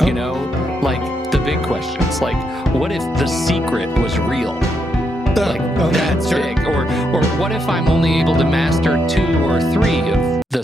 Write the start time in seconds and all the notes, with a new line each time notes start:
0.03 F#3 A4 C5 F#5 C6, kick, floor tom
0.35 C4
0.53 floor tom
0.68 F#3
0.86 floor tom
1.01 C4
1.34 F#4, kick
1.51 floor tom
1.68 C4
2.00 A4, kick, snare, floor tom
2.33 C4, kick
2.65 E3 G4 B4 E5 B5, kick, floor tom
2.99 B3
3.15 floor tom
3.31 E3
3.47 floor tom
3.64 B3
3.96 E4, kick
4.12 floor tom
4.28 B3
4.61 G4, kick, snare, floor tom
4.94 B3, kick
5.25 G3 D5 B5, kick, floor tom
5.59 B3, mid tom
5.76 floor tom
5.91 G3, snare
6.08 floor tom
6.25 B3
6.57 D4, kick
6.73 floor tom
6.89 B3, mid tom
7.22 G4, snare, floor tom, mid tom
7.54 B3
7.70 mid tom
7.86 E2 E3 E5, kick, floor tom
8.20 B3
8.35 floor tom
8.53 E3
8.68 floor tom
8.85 B3 D5
9.17 E4, kick
9.33 floor tom
9.48 B3 E5
9.82 G4 B4, kick, snare, floor tom
10.14 B3, kick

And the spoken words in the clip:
Oh. you know like the big questions like what if the secret was real Oh, like okay, that's sure. big or or what if i'm only able to master two or three of the